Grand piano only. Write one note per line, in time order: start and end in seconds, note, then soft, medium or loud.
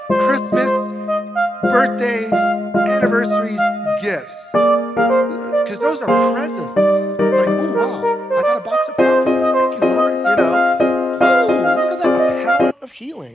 0.09 0.43 G#3 medium
0.09 0.43 F4 medium
0.09 0.43 D#5 medium
0.52 1.39 G#3 medium
0.52 1.39 F4 medium
0.52 1.40 D#5 medium
1.63 2.18 G#3 medium
1.63 2.18 F4 medium
1.63 2.18 C5 medium
2.32 2.65 G#3 medium
2.32 2.65 F4 medium
2.32 2.65 D#5 medium
2.74 2.96 G#3 medium
2.74 2.96 F4 medium
2.74 2.96 D#5 medium
3.02 3.89 G#3 medium
3.02 3.89 F4 medium
3.02 3.90 D#5 medium
4.54 4.87 A#3 medium
4.54 4.87 G#4 medium
4.54 4.87 D5 medium
4.96 5.84 A#3 medium
4.96 5.84 G#4 medium
4.96 5.84 A#4 medium
6.07 6.62 A#3 medium
6.07 6.62 G#4 medium
6.07 6.62 F5 medium
6.76 7.09 G3 medium
6.76 7.09 D#4 medium
6.76 7.10 D5 medium
7.19 7.40 G3 medium
7.19 7.40 D#4 medium
7.19 7.41 D5 medium
7.46 8.34 G3 medium
7.46 8.34 D#4 medium
7.46 8.34 D5 medium
8.98 9.21 C4 medium
8.98 9.21 F4 medium
8.98 9.21 G#4 medium
8.98 9.21 D#5 medium
9.26 9.71 C4 medium
9.26 9.71 F4 medium
9.26 9.71 G#4 medium
9.26 9.71 D#5 medium
9.82 10.26 C4 medium
9.82 10.26 F4 medium
9.82 10.26 G#4 medium
9.82 10.26 D#5 medium
10.37 10.70 C4 medium
10.37 10.71 F4 medium
10.37 10.71 G#4 medium
10.37 10.71 D#5 medium
10.80 11.12 C4 medium
10.80 11.12 F4 medium
10.80 11.12 G#4 medium
10.80 11.13 D#5 medium
11.20 11.43 C4 medium
11.20 11.43 F4 medium
11.20 11.43 G#4 medium
11.20 11.43 D#5 medium
11.48 11.93 C4 medium
11.48 11.93 F4 medium
11.48 11.93 G#4 medium
11.48 11.93 D#5 medium
12.04 12.48 C4 medium
12.04 12.49 F4 medium
12.04 12.49 G#4 medium
12.04 12.49 D5 medium
12.59 12.71 C4 medium
12.59 12.71 F4 medium
12.59 12.71 G#4 medium
12.59 12.71 D#5 medium